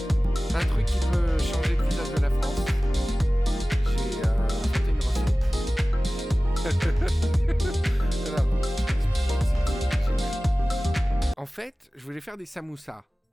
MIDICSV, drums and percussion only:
0, 0, Header, 1, 2, 480
1, 0, Start_track
1, 0, Tempo, 517241
1, 1051, Time_signature, 4, 2, 24, 8
1, 10519, End_track
2, 0, Start_track
2, 0, Title_t, "Drums"
2, 91, Note_on_c, 9, 36, 127
2, 91, Note_on_c, 9, 42, 50
2, 91, Note_on_c, 9, 54, 33
2, 92, Note_off_c, 9, 42, 0
2, 92, Note_on_c, 9, 42, 90
2, 183, Note_off_c, 9, 36, 0
2, 184, Note_off_c, 9, 42, 0
2, 184, Note_off_c, 9, 54, 0
2, 227, Note_on_c, 9, 64, 100
2, 319, Note_off_c, 9, 64, 0
2, 331, Note_on_c, 9, 46, 114
2, 331, Note_on_c, 9, 54, 78
2, 331, Note_on_c, 9, 76, 81
2, 332, Note_on_c, 9, 42, 70
2, 424, Note_off_c, 9, 46, 0
2, 424, Note_off_c, 9, 54, 0
2, 424, Note_off_c, 9, 76, 0
2, 425, Note_off_c, 9, 42, 0
2, 458, Note_on_c, 9, 64, 81
2, 463, Note_on_c, 9, 42, 66
2, 463, Note_on_c, 9, 54, 43
2, 464, Note_on_c, 9, 63, 96
2, 465, Note_on_c, 9, 38, 56
2, 551, Note_off_c, 9, 64, 0
2, 556, Note_off_c, 9, 42, 0
2, 556, Note_off_c, 9, 54, 0
2, 557, Note_off_c, 9, 38, 0
2, 557, Note_off_c, 9, 63, 0
2, 567, Note_on_c, 9, 39, 127
2, 571, Note_on_c, 9, 36, 109
2, 571, Note_on_c, 9, 42, 52
2, 571, Note_on_c, 9, 54, 33
2, 572, Note_off_c, 9, 42, 0
2, 572, Note_on_c, 9, 38, 115
2, 572, Note_on_c, 9, 42, 86
2, 659, Note_off_c, 9, 39, 0
2, 663, Note_off_c, 9, 36, 0
2, 664, Note_off_c, 9, 38, 0
2, 664, Note_off_c, 9, 42, 0
2, 664, Note_off_c, 9, 54, 0
2, 811, Note_on_c, 9, 46, 105
2, 811, Note_on_c, 9, 54, 79
2, 812, Note_on_c, 9, 42, 70
2, 904, Note_off_c, 9, 42, 0
2, 904, Note_off_c, 9, 46, 0
2, 904, Note_off_c, 9, 54, 0
2, 943, Note_on_c, 9, 42, 66
2, 943, Note_on_c, 9, 54, 41
2, 944, Note_on_c, 9, 38, 45
2, 1036, Note_off_c, 9, 42, 0
2, 1036, Note_off_c, 9, 54, 0
2, 1037, Note_off_c, 9, 38, 0
2, 1050, Note_on_c, 9, 36, 122
2, 1051, Note_on_c, 9, 42, 48
2, 1051, Note_on_c, 9, 54, 32
2, 1052, Note_off_c, 9, 42, 0
2, 1052, Note_on_c, 9, 42, 90
2, 1052, Note_on_c, 9, 63, 71
2, 1143, Note_off_c, 9, 36, 0
2, 1144, Note_off_c, 9, 54, 0
2, 1144, Note_off_c, 9, 63, 0
2, 1145, Note_off_c, 9, 42, 0
2, 1184, Note_on_c, 9, 38, 61
2, 1277, Note_off_c, 9, 38, 0
2, 1291, Note_on_c, 9, 42, 65
2, 1291, Note_on_c, 9, 46, 108
2, 1291, Note_on_c, 9, 54, 80
2, 1384, Note_off_c, 9, 42, 0
2, 1384, Note_off_c, 9, 46, 0
2, 1384, Note_off_c, 9, 54, 0
2, 1424, Note_on_c, 9, 42, 64
2, 1424, Note_on_c, 9, 54, 45
2, 1516, Note_off_c, 9, 42, 0
2, 1517, Note_off_c, 9, 54, 0
2, 1527, Note_on_c, 9, 39, 119
2, 1530, Note_on_c, 9, 36, 114
2, 1531, Note_on_c, 9, 38, 120
2, 1531, Note_on_c, 9, 42, 50
2, 1531, Note_on_c, 9, 54, 31
2, 1620, Note_off_c, 9, 39, 0
2, 1623, Note_off_c, 9, 36, 0
2, 1624, Note_off_c, 9, 38, 0
2, 1624, Note_off_c, 9, 42, 0
2, 1624, Note_off_c, 9, 54, 0
2, 1663, Note_on_c, 9, 76, 83
2, 1756, Note_off_c, 9, 76, 0
2, 1771, Note_on_c, 9, 42, 68
2, 1771, Note_on_c, 9, 46, 101
2, 1771, Note_on_c, 9, 54, 79
2, 1771, Note_on_c, 9, 64, 85
2, 1863, Note_off_c, 9, 64, 0
2, 1864, Note_off_c, 9, 42, 0
2, 1864, Note_off_c, 9, 46, 0
2, 1864, Note_off_c, 9, 54, 0
2, 1903, Note_on_c, 9, 42, 63
2, 1903, Note_on_c, 9, 54, 43
2, 1904, Note_off_c, 9, 42, 0
2, 1904, Note_on_c, 9, 42, 44
2, 1996, Note_off_c, 9, 54, 0
2, 1997, Note_off_c, 9, 42, 0
2, 2010, Note_on_c, 9, 36, 121
2, 2011, Note_on_c, 9, 42, 51
2, 2011, Note_on_c, 9, 54, 33
2, 2103, Note_off_c, 9, 36, 0
2, 2104, Note_off_c, 9, 42, 0
2, 2104, Note_off_c, 9, 54, 0
2, 2251, Note_on_c, 9, 42, 68
2, 2251, Note_on_c, 9, 46, 118
2, 2251, Note_on_c, 9, 54, 77
2, 2251, Note_on_c, 9, 76, 86
2, 2344, Note_off_c, 9, 42, 0
2, 2344, Note_off_c, 9, 46, 0
2, 2344, Note_off_c, 9, 54, 0
2, 2344, Note_off_c, 9, 76, 0
2, 2383, Note_on_c, 9, 42, 63
2, 2383, Note_on_c, 9, 54, 44
2, 2388, Note_on_c, 9, 64, 79
2, 2476, Note_off_c, 9, 42, 0
2, 2476, Note_off_c, 9, 54, 0
2, 2480, Note_off_c, 9, 64, 0
2, 2486, Note_on_c, 9, 39, 124
2, 2490, Note_on_c, 9, 36, 110
2, 2490, Note_on_c, 9, 38, 121
2, 2490, Note_on_c, 9, 42, 91
2, 2491, Note_off_c, 9, 42, 0
2, 2491, Note_on_c, 9, 42, 51
2, 2579, Note_off_c, 9, 39, 0
2, 2583, Note_off_c, 9, 36, 0
2, 2583, Note_off_c, 9, 38, 0
2, 2584, Note_off_c, 9, 42, 0
2, 2623, Note_on_c, 9, 38, 56
2, 2716, Note_off_c, 9, 38, 0
2, 2731, Note_on_c, 9, 42, 68
2, 2731, Note_on_c, 9, 46, 99
2, 2731, Note_on_c, 9, 54, 78
2, 2824, Note_off_c, 9, 42, 0
2, 2824, Note_off_c, 9, 46, 0
2, 2824, Note_off_c, 9, 54, 0
2, 2862, Note_on_c, 9, 63, 88
2, 2863, Note_on_c, 9, 38, 43
2, 2863, Note_on_c, 9, 42, 62
2, 2863, Note_on_c, 9, 54, 45
2, 2955, Note_off_c, 9, 63, 0
2, 2956, Note_off_c, 9, 38, 0
2, 2956, Note_off_c, 9, 42, 0
2, 2956, Note_off_c, 9, 54, 0
2, 2970, Note_on_c, 9, 36, 122
2, 2971, Note_on_c, 9, 42, 95
2, 2971, Note_on_c, 9, 54, 34
2, 3063, Note_off_c, 9, 36, 0
2, 3064, Note_off_c, 9, 42, 0
2, 3064, Note_off_c, 9, 54, 0
2, 3211, Note_on_c, 9, 42, 68
2, 3211, Note_on_c, 9, 46, 106
2, 3211, Note_on_c, 9, 54, 84
2, 3303, Note_off_c, 9, 42, 0
2, 3304, Note_off_c, 9, 46, 0
2, 3304, Note_off_c, 9, 54, 0
2, 3343, Note_on_c, 9, 42, 62
2, 3344, Note_on_c, 9, 54, 45
2, 3436, Note_off_c, 9, 42, 0
2, 3436, Note_off_c, 9, 54, 0
2, 3447, Note_on_c, 9, 39, 113
2, 3451, Note_on_c, 9, 36, 109
2, 3451, Note_on_c, 9, 38, 118
2, 3451, Note_on_c, 9, 42, 89
2, 3452, Note_off_c, 9, 42, 0
2, 3452, Note_on_c, 9, 42, 50
2, 3452, Note_on_c, 9, 54, 32
2, 3540, Note_off_c, 9, 39, 0
2, 3543, Note_off_c, 9, 36, 0
2, 3543, Note_off_c, 9, 38, 0
2, 3544, Note_off_c, 9, 42, 0
2, 3544, Note_off_c, 9, 54, 0
2, 3583, Note_on_c, 9, 76, 84
2, 3676, Note_off_c, 9, 76, 0
2, 3691, Note_on_c, 9, 42, 69
2, 3691, Note_on_c, 9, 46, 95
2, 3691, Note_on_c, 9, 54, 83
2, 3784, Note_off_c, 9, 42, 0
2, 3784, Note_off_c, 9, 46, 0
2, 3784, Note_off_c, 9, 54, 0
2, 3823, Note_on_c, 9, 42, 65
2, 3823, Note_on_c, 9, 54, 46
2, 3916, Note_off_c, 9, 42, 0
2, 3916, Note_off_c, 9, 54, 0
2, 3930, Note_on_c, 9, 36, 121
2, 3931, Note_on_c, 9, 42, 89
2, 3931, Note_on_c, 9, 54, 34
2, 4023, Note_off_c, 9, 36, 0
2, 4024, Note_off_c, 9, 42, 0
2, 4024, Note_off_c, 9, 54, 0
2, 4063, Note_on_c, 9, 64, 87
2, 4155, Note_off_c, 9, 64, 0
2, 4171, Note_on_c, 9, 42, 71
2, 4171, Note_on_c, 9, 46, 110
2, 4171, Note_on_c, 9, 54, 83
2, 4171, Note_on_c, 9, 76, 84
2, 4263, Note_off_c, 9, 46, 0
2, 4263, Note_off_c, 9, 76, 0
2, 4264, Note_off_c, 9, 42, 0
2, 4264, Note_off_c, 9, 54, 0
2, 4302, Note_on_c, 9, 64, 70
2, 4303, Note_on_c, 9, 38, 59
2, 4304, Note_on_c, 9, 42, 60
2, 4304, Note_on_c, 9, 54, 46
2, 4305, Note_on_c, 9, 63, 92
2, 4394, Note_off_c, 9, 64, 0
2, 4396, Note_off_c, 9, 38, 0
2, 4396, Note_off_c, 9, 42, 0
2, 4396, Note_off_c, 9, 54, 0
2, 4398, Note_off_c, 9, 63, 0
2, 4406, Note_on_c, 9, 39, 120
2, 4411, Note_on_c, 9, 36, 102
2, 4411, Note_on_c, 9, 38, 122
2, 4411, Note_on_c, 9, 42, 94
2, 4411, Note_on_c, 9, 54, 35
2, 4499, Note_off_c, 9, 39, 0
2, 4503, Note_off_c, 9, 36, 0
2, 4504, Note_off_c, 9, 38, 0
2, 4504, Note_off_c, 9, 42, 0
2, 4504, Note_off_c, 9, 54, 0
2, 4650, Note_on_c, 9, 46, 98
2, 4650, Note_on_c, 9, 54, 84
2, 4652, Note_on_c, 9, 42, 67
2, 4743, Note_off_c, 9, 46, 0
2, 4743, Note_off_c, 9, 54, 0
2, 4745, Note_off_c, 9, 42, 0
2, 4782, Note_on_c, 9, 42, 64
2, 4782, Note_on_c, 9, 54, 47
2, 4784, Note_on_c, 9, 38, 46
2, 4875, Note_off_c, 9, 42, 0
2, 4875, Note_off_c, 9, 54, 0
2, 4877, Note_off_c, 9, 38, 0
2, 4890, Note_on_c, 9, 36, 117
2, 4891, Note_on_c, 9, 42, 51
2, 4891, Note_on_c, 9, 54, 36
2, 4892, Note_off_c, 9, 42, 0
2, 4892, Note_on_c, 9, 42, 92
2, 4892, Note_on_c, 9, 63, 66
2, 4983, Note_off_c, 9, 36, 0
2, 4983, Note_off_c, 9, 54, 0
2, 4984, Note_off_c, 9, 42, 0
2, 4985, Note_off_c, 9, 63, 0
2, 5024, Note_on_c, 9, 38, 59
2, 5117, Note_off_c, 9, 38, 0
2, 5131, Note_on_c, 9, 42, 67
2, 5131, Note_on_c, 9, 46, 105
2, 5131, Note_on_c, 9, 54, 85
2, 5223, Note_off_c, 9, 46, 0
2, 5224, Note_off_c, 9, 42, 0
2, 5224, Note_off_c, 9, 54, 0
2, 5263, Note_on_c, 9, 42, 65
2, 5263, Note_on_c, 9, 54, 46
2, 5355, Note_off_c, 9, 42, 0
2, 5356, Note_off_c, 9, 54, 0
2, 5367, Note_on_c, 9, 39, 118
2, 5371, Note_on_c, 9, 36, 104
2, 5371, Note_on_c, 9, 38, 114
2, 5371, Note_on_c, 9, 42, 94
2, 5371, Note_on_c, 9, 54, 34
2, 5459, Note_off_c, 9, 39, 0
2, 5463, Note_off_c, 9, 36, 0
2, 5464, Note_off_c, 9, 38, 0
2, 5464, Note_off_c, 9, 42, 0
2, 5464, Note_off_c, 9, 54, 0
2, 5503, Note_on_c, 9, 76, 87
2, 5596, Note_off_c, 9, 76, 0
2, 5611, Note_on_c, 9, 46, 95
2, 5611, Note_on_c, 9, 54, 82
2, 5612, Note_on_c, 9, 42, 69
2, 5614, Note_on_c, 9, 64, 81
2, 5704, Note_off_c, 9, 46, 0
2, 5704, Note_off_c, 9, 54, 0
2, 5705, Note_off_c, 9, 42, 0
2, 5707, Note_off_c, 9, 64, 0
2, 5744, Note_on_c, 9, 42, 44
2, 5744, Note_on_c, 9, 54, 50
2, 5836, Note_off_c, 9, 54, 0
2, 5837, Note_off_c, 9, 42, 0
2, 5851, Note_on_c, 9, 36, 108
2, 5851, Note_on_c, 9, 42, 54
2, 5851, Note_on_c, 9, 54, 35
2, 5943, Note_off_c, 9, 36, 0
2, 5944, Note_off_c, 9, 42, 0
2, 5944, Note_off_c, 9, 54, 0
2, 6091, Note_on_c, 9, 46, 112
2, 6091, Note_on_c, 9, 54, 84
2, 6091, Note_on_c, 9, 76, 86
2, 6092, Note_on_c, 9, 42, 69
2, 6184, Note_off_c, 9, 46, 0
2, 6184, Note_off_c, 9, 54, 0
2, 6184, Note_off_c, 9, 76, 0
2, 6185, Note_off_c, 9, 42, 0
2, 6224, Note_on_c, 9, 42, 65
2, 6224, Note_on_c, 9, 54, 48
2, 6230, Note_on_c, 9, 64, 75
2, 6316, Note_off_c, 9, 42, 0
2, 6316, Note_off_c, 9, 54, 0
2, 6322, Note_off_c, 9, 64, 0
2, 6327, Note_on_c, 9, 39, 118
2, 6331, Note_on_c, 9, 36, 105
2, 6331, Note_on_c, 9, 38, 117
2, 6331, Note_on_c, 9, 42, 54
2, 6331, Note_on_c, 9, 54, 36
2, 6420, Note_off_c, 9, 39, 0
2, 6423, Note_off_c, 9, 36, 0
2, 6424, Note_off_c, 9, 38, 0
2, 6424, Note_off_c, 9, 42, 0
2, 6424, Note_off_c, 9, 54, 0
2, 6463, Note_on_c, 9, 38, 56
2, 6556, Note_off_c, 9, 38, 0
2, 6571, Note_on_c, 9, 42, 67
2, 6571, Note_on_c, 9, 46, 91
2, 6571, Note_on_c, 9, 54, 89
2, 6664, Note_off_c, 9, 42, 0
2, 6664, Note_off_c, 9, 46, 0
2, 6664, Note_off_c, 9, 54, 0
2, 6703, Note_on_c, 9, 42, 66
2, 6703, Note_on_c, 9, 54, 47
2, 6704, Note_on_c, 9, 38, 45
2, 6704, Note_on_c, 9, 63, 82
2, 6796, Note_off_c, 9, 38, 0
2, 6796, Note_off_c, 9, 42, 0
2, 6796, Note_off_c, 9, 54, 0
2, 6796, Note_off_c, 9, 63, 0
2, 6811, Note_on_c, 9, 36, 115
2, 6811, Note_on_c, 9, 42, 96
2, 6811, Note_on_c, 9, 54, 35
2, 6811, Note_on_c, 9, 63, 67
2, 6903, Note_off_c, 9, 36, 0
2, 6904, Note_off_c, 9, 42, 0
2, 6904, Note_off_c, 9, 54, 0
2, 6904, Note_off_c, 9, 63, 0
2, 7051, Note_on_c, 9, 42, 70
2, 7051, Note_on_c, 9, 46, 107
2, 7051, Note_on_c, 9, 54, 88
2, 7144, Note_off_c, 9, 42, 0
2, 7144, Note_off_c, 9, 46, 0
2, 7144, Note_off_c, 9, 54, 0
2, 7183, Note_on_c, 9, 42, 69
2, 7183, Note_on_c, 9, 54, 49
2, 7276, Note_off_c, 9, 42, 0
2, 7276, Note_off_c, 9, 54, 0
2, 7287, Note_on_c, 9, 39, 112
2, 7291, Note_on_c, 9, 36, 108
2, 7291, Note_on_c, 9, 38, 114
2, 7291, Note_on_c, 9, 42, 53
2, 7291, Note_on_c, 9, 54, 37
2, 7379, Note_off_c, 9, 39, 0
2, 7383, Note_off_c, 9, 36, 0
2, 7384, Note_off_c, 9, 38, 0
2, 7384, Note_off_c, 9, 42, 0
2, 7384, Note_off_c, 9, 54, 0
2, 7423, Note_on_c, 9, 76, 87
2, 7516, Note_off_c, 9, 76, 0
2, 7531, Note_on_c, 9, 46, 93
2, 7531, Note_on_c, 9, 54, 86
2, 7532, Note_on_c, 9, 42, 65
2, 7624, Note_off_c, 9, 46, 0
2, 7624, Note_off_c, 9, 54, 0
2, 7625, Note_off_c, 9, 42, 0
2, 7663, Note_on_c, 9, 42, 71
2, 7664, Note_on_c, 9, 54, 49
2, 7756, Note_off_c, 9, 42, 0
2, 7756, Note_off_c, 9, 54, 0
2, 7771, Note_on_c, 9, 36, 114
2, 7771, Note_on_c, 9, 42, 92
2, 7772, Note_off_c, 9, 42, 0
2, 7772, Note_on_c, 9, 42, 56
2, 7772, Note_on_c, 9, 54, 36
2, 7864, Note_off_c, 9, 36, 0
2, 7864, Note_off_c, 9, 42, 0
2, 7865, Note_off_c, 9, 54, 0
2, 7906, Note_on_c, 9, 64, 86
2, 7999, Note_off_c, 9, 64, 0
2, 8011, Note_on_c, 9, 46, 103
2, 8011, Note_on_c, 9, 54, 85
2, 8011, Note_on_c, 9, 76, 84
2, 8012, Note_on_c, 9, 42, 72
2, 8104, Note_off_c, 9, 42, 0
2, 8104, Note_off_c, 9, 46, 0
2, 8104, Note_off_c, 9, 54, 0
2, 8104, Note_off_c, 9, 76, 0
2, 8143, Note_on_c, 9, 38, 59
2, 8143, Note_on_c, 9, 42, 72
2, 8143, Note_on_c, 9, 54, 47
2, 8143, Note_on_c, 9, 63, 80
2, 8145, Note_on_c, 9, 64, 77
2, 8236, Note_off_c, 9, 38, 0
2, 8236, Note_off_c, 9, 42, 0
2, 8236, Note_off_c, 9, 54, 0
2, 8236, Note_off_c, 9, 63, 0
2, 8238, Note_off_c, 9, 64, 0
2, 8247, Note_on_c, 9, 39, 119
2, 8251, Note_on_c, 9, 36, 97
2, 8251, Note_on_c, 9, 38, 121
2, 8251, Note_on_c, 9, 42, 58
2, 8340, Note_off_c, 9, 39, 0
2, 8344, Note_off_c, 9, 36, 0
2, 8344, Note_off_c, 9, 38, 0
2, 8344, Note_off_c, 9, 42, 0
2, 8491, Note_on_c, 9, 46, 95
2, 8491, Note_on_c, 9, 54, 88
2, 8492, Note_on_c, 9, 42, 69
2, 8584, Note_off_c, 9, 42, 0
2, 8584, Note_off_c, 9, 46, 0
2, 8584, Note_off_c, 9, 54, 0
2, 8623, Note_on_c, 9, 42, 66
2, 8624, Note_on_c, 9, 38, 46
2, 8624, Note_on_c, 9, 54, 47
2, 8716, Note_off_c, 9, 38, 0
2, 8716, Note_off_c, 9, 42, 0
2, 8716, Note_off_c, 9, 54, 0
2, 8729, Note_on_c, 9, 63, 59
2, 8731, Note_on_c, 9, 36, 113
2, 8731, Note_on_c, 9, 42, 59
2, 8731, Note_on_c, 9, 54, 35
2, 8732, Note_off_c, 9, 42, 0
2, 8732, Note_on_c, 9, 42, 91
2, 8822, Note_off_c, 9, 63, 0
2, 8824, Note_off_c, 9, 36, 0
2, 8824, Note_off_c, 9, 42, 0
2, 8824, Note_off_c, 9, 54, 0
2, 8864, Note_on_c, 9, 38, 62
2, 8957, Note_off_c, 9, 38, 0
2, 8971, Note_on_c, 9, 42, 72
2, 8971, Note_on_c, 9, 46, 102
2, 8971, Note_on_c, 9, 54, 86
2, 8971, Note_on_c, 9, 76, 87
2, 9064, Note_off_c, 9, 42, 0
2, 9064, Note_off_c, 9, 46, 0
2, 9064, Note_off_c, 9, 54, 0
2, 9064, Note_off_c, 9, 76, 0
2, 9104, Note_on_c, 9, 42, 74
2, 9104, Note_on_c, 9, 54, 49
2, 9196, Note_off_c, 9, 42, 0
2, 9196, Note_off_c, 9, 54, 0
2, 9207, Note_on_c, 9, 39, 123
2, 9211, Note_on_c, 9, 36, 111
2, 9211, Note_on_c, 9, 38, 125
2, 9211, Note_on_c, 9, 42, 88
2, 9212, Note_off_c, 9, 42, 0
2, 9212, Note_on_c, 9, 42, 53
2, 9212, Note_on_c, 9, 54, 34
2, 9300, Note_off_c, 9, 39, 0
2, 9304, Note_off_c, 9, 36, 0
2, 9304, Note_off_c, 9, 38, 0
2, 9304, Note_off_c, 9, 42, 0
2, 9304, Note_off_c, 9, 54, 0
2, 9344, Note_on_c, 9, 76, 81
2, 9437, Note_off_c, 9, 76, 0
2, 9448, Note_on_c, 9, 64, 84
2, 9452, Note_on_c, 9, 42, 67
2, 9452, Note_on_c, 9, 46, 97
2, 9452, Note_on_c, 9, 54, 85
2, 9540, Note_off_c, 9, 64, 0
2, 9544, Note_off_c, 9, 42, 0
2, 9545, Note_off_c, 9, 46, 0
2, 9545, Note_off_c, 9, 54, 0
2, 9583, Note_on_c, 9, 63, 59
2, 9584, Note_on_c, 9, 42, 70
2, 9584, Note_on_c, 9, 54, 45
2, 9676, Note_off_c, 9, 63, 0
2, 9677, Note_off_c, 9, 42, 0
2, 9677, Note_off_c, 9, 54, 0
2, 9691, Note_on_c, 9, 36, 113
2, 9691, Note_on_c, 9, 42, 85
2, 9692, Note_off_c, 9, 42, 0
2, 9692, Note_on_c, 9, 42, 58
2, 9692, Note_on_c, 9, 54, 36
2, 9784, Note_off_c, 9, 36, 0
2, 9785, Note_off_c, 9, 42, 0
2, 9785, Note_off_c, 9, 54, 0
2, 9931, Note_on_c, 9, 42, 70
2, 9932, Note_on_c, 9, 46, 111
2, 9932, Note_on_c, 9, 54, 85
2, 9932, Note_on_c, 9, 76, 85
2, 10024, Note_off_c, 9, 42, 0
2, 10025, Note_off_c, 9, 46, 0
2, 10025, Note_off_c, 9, 54, 0
2, 10025, Note_off_c, 9, 76, 0
2, 10063, Note_on_c, 9, 64, 84
2, 10064, Note_on_c, 9, 42, 70
2, 10064, Note_on_c, 9, 54, 46
2, 10156, Note_off_c, 9, 64, 0
2, 10157, Note_off_c, 9, 42, 0
2, 10157, Note_off_c, 9, 54, 0
2, 10167, Note_on_c, 9, 39, 126
2, 10171, Note_on_c, 9, 36, 102
2, 10171, Note_on_c, 9, 38, 113
2, 10171, Note_on_c, 9, 42, 78
2, 10172, Note_off_c, 9, 42, 0
2, 10172, Note_on_c, 9, 42, 57
2, 10172, Note_on_c, 9, 54, 38
2, 10260, Note_off_c, 9, 39, 0
2, 10264, Note_off_c, 9, 36, 0
2, 10264, Note_off_c, 9, 38, 0
2, 10265, Note_off_c, 9, 42, 0
2, 10265, Note_off_c, 9, 54, 0
2, 10411, Note_on_c, 9, 38, 108
2, 10411, Note_on_c, 9, 42, 80
2, 10411, Note_on_c, 9, 46, 99
2, 10411, Note_on_c, 9, 54, 85
2, 10504, Note_off_c, 9, 38, 0
2, 10504, Note_off_c, 9, 42, 0
2, 10504, Note_off_c, 9, 46, 0
2, 10504, Note_off_c, 9, 54, 0
2, 10519, End_track
0, 0, End_of_file